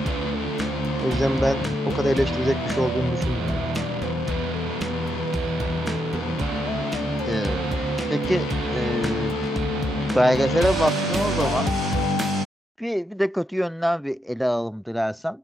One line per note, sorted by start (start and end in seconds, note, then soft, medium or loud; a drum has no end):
0.00 0.83 C4 medium
0.00 1.11 G4 medium
0.04 0.47 D2 medium
0.04 1.09 D3 medium
0.04 1.88 D3 medium
0.04 0.57 F3 medium
0.04 1.10 A3 medium
0.04 1.89 A3 medium
0.04 1.12 D4 medium
0.04 1.90 D4 medium
0.04 1.11 F4 medium
0.04 0.35 B4 medium
0.04 kick loud
0.04 open hi-hat soft
0.34 0.61 A4 medium
0.58 1.00 D2 medium
0.58 1.91 F3 medium
0.58 1.66 C5 medium
0.58 snare medium
0.58 open hi-hat soft
0.85 1.89 C4 medium
0.99 snare soft
1.10 1.73 D2 medium
1.10 2.14 D3 medium
1.10 2.16 A3 medium
1.10 2.17 D4 medium
1.10 1.64 G4 medium
1.10 kick loud
1.10 open hi-hat soft
1.14 2.17 F4 medium
1.38 kick medium
1.64 3.21 G4 medium
1.64 1.93 A4 medium
1.64 snare loud
1.64 open hi-hat medium
1.90 2.11 D2 medium
1.90 2.17 D3 medium
1.90 2.16 A3 medium
1.90 2.17 C4 medium
1.90 2.19 D4 medium
1.90 2.18 C5 medium
1.90 snare soft
2.15 4.00 E2 medium
2.15 2.58 E2 medium
2.15 4.01 B2 medium
2.15 3.20 E3 medium
2.15 4.00 E3 medium
2.15 3.22 G3 medium
2.15 2.69 B3 medium
2.15 3.23 B3 medium
2.15 2.46 D5 medium
2.15 kick medium
2.15 open hi-hat soft
2.19 3.24 E4 medium
2.44 2.72 E5 loud
2.69 3.10 E2 medium
2.69 4.00 B3 medium
2.69 2.98 D5 medium
2.69 snare medium
2.69 open hi-hat medium
2.96 3.48 C5 medium
3.21 3.84 E2 medium
3.21 4.26 E3 medium
3.21 4.28 G3 medium
3.21 4.27 B3 medium
3.21 3.74 G4 medium
3.21 kick loud
3.21 open hi-hat medium
3.25 4.28 E4 medium
3.48 5.60 D4 medium
3.48 3.76 E5 loud
3.48 kick medium
3.75 5.33 G4 medium
3.75 4.03 D5 medium
3.75 snare loud
3.75 open hi-hat medium
4.02 4.22 E2 medium
4.02 4.27 E2 medium
4.02 4.27 B2 medium
4.02 4.27 E3 medium
4.02 4.27 B3 medium
4.02 4.30 C5 medium
4.02 snare soft
4.27 6.11 E2 medium
4.27 4.69 E2 medium
4.27 6.12 B2 loud
4.27 5.31 E3 medium
4.27 6.12 E3 medium
4.27 5.34 G3 medium
4.27 4.80 B3 medium
4.27 5.33 B3 medium
4.27 5.33 E4 medium
4.27 4.54 B4 medium
4.27 kick loud
4.27 open hi-hat soft
4.54 4.82 A4 medium
4.81 5.22 E2 medium
4.81 5.06 B3 medium
4.81 5.88 B4 medium
4.81 snare medium
4.81 open hi-hat soft
5.07 6.12 B3 medium
5.32 5.95 E2 medium
5.32 6.37 E3 medium
5.32 6.39 G3 medium
5.32 6.39 B3 medium
5.32 5.85 G4 medium
5.32 kick loud
5.32 open hi-hat medium
5.36 6.39 E4 medium
5.60 7.71 D4 medium
5.60 kick medium
5.86 6.42 G4 medium
5.86 6.16 A4 medium
5.86 snare loud
5.86 open hi-hat soft
6.13 6.34 E2 medium
6.13 6.39 E2 medium
6.13 6.39 B2 medium
6.13 6.38 E3 medium
6.13 6.39 B3 medium
6.13 6.42 C5 medium
6.38 6.80 D2 loud
6.38 7.43 D3 medium
6.38 8.23 D3 medium
6.38 6.91 A3 medium
6.38 7.44 A3 medium
6.38 8.24 A3 medium
6.38 7.45 C4 medium
6.38 8.23 D4 loud
6.38 6.68 D5 medium
6.38 kick medium
6.38 open hi-hat soft
6.43 7.45 F#4 medium
6.67 6.95 E5 medium
6.92 7.34 D2 medium
6.92 7.19 A3 medium
6.92 7.21 D5 medium
6.92 snare medium
6.92 open hi-hat soft
7.19 8.23 A3 medium
7.19 8.00 C5 loud
7.33 snare soft
7.43 8.06 D2 medium
7.43 8.48 D3 medium
7.43 8.50 A3 medium
7.43 8.49 C4 medium
7.43 kick loud
7.43 open hi-hat medium
7.47 8.50 F#4 medium
7.71 9.03 C4 medium
7.71 kick medium
7.98 8.51 B4 medium
7.98 snare loud
7.98 open hi-hat medium
8.24 8.45 D2 medium
8.24 8.49 D3 medium
8.24 8.49 A3 medium
8.24 8.51 A3 medium
8.24 8.52 D4 medium
8.49 8.91 D2 medium
8.49 9.53 D3 medium
8.49 10.33 D3 medium
8.49 9.02 A3 medium
8.49 9.54 A3 medium
8.49 10.34 A3 medium
8.49 9.55 C4 medium
8.49 10.33 D4 medium
8.49 9.56 F#4 medium
8.49 10.05 A4 medium
8.49 kick medium
8.49 open hi-hat soft
9.03 9.44 D2 medium
9.03 9.29 A3 medium
9.03 snare loud
9.03 open hi-hat soft
9.30 10.34 A3 medium
9.44 snare soft
9.54 10.17 D2 medium
9.54 10.59 D3 medium
9.54 10.60 A3 medium
9.54 10.61 C4 medium
9.54 kick loud
9.54 open hi-hat soft
9.59 10.61 F#4 medium
9.83 10.62 C4 medium
9.83 kick medium
10.09 10.37 B4 medium
10.09 snare loud
10.09 open hi-hat medium
10.35 10.55 D2 medium
10.35 10.61 D3 medium
10.35 10.61 A3 medium
10.35 10.60 A3 medium
10.35 10.60 D4 medium
10.35 10.63 C5 medium
10.35 snare soft
10.60 10.82 G1 loud
10.60 12.45 G2 medium
10.60 11.12 G2 medium
10.60 12.45 D3 medium
10.60 11.13 D3 loud
10.60 10.87 G3 medium
10.60 12.45 G3 medium
10.60 11.14 G3 loud
10.60 12.45 B3 medium
10.60 11.41 D5 loud
10.60 kick loud
10.60 crash loud
10.60 crash medium
10.64 12.45 D4 loud
10.88 12.19 G3 medium
10.88 crash medium
11.02 snare soft
11.13 11.55 G1 medium
11.13 11.66 G2 medium
11.13 11.41 D3 medium
11.13 11.38 G3 medium
11.13 11.92 B3 medium
11.13 snare loud
11.13 tambourine loud
11.13 crash medium
11.40 12.18 D3 medium
11.40 12.20 G3 medium
11.40 12.45 A4 medium
11.40 11.66 F5 loud
11.40 crash medium
11.67 12.45 G2 medium
11.67 12.45 D4 medium
11.67 12.45 G5 loud
11.67 kick loud
11.67 crash medium
11.93 12.45 B3 medium
11.93 kick medium
11.93 crash medium
12.18 12.45 G2 medium
12.18 12.45 D3 medium
12.18 12.45 G3 medium
12.18 12.44 G3 medium
12.18 snare loud
12.18 tambourine loud
12.18 crash medium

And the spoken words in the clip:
O yüzden ben o kadar eleştirecek bir şey olduğunu düşünmüyorum. Ee, peki e, belgesele baktığınız zaman bir, bir de kötü yönden bir ele alalım dilersen.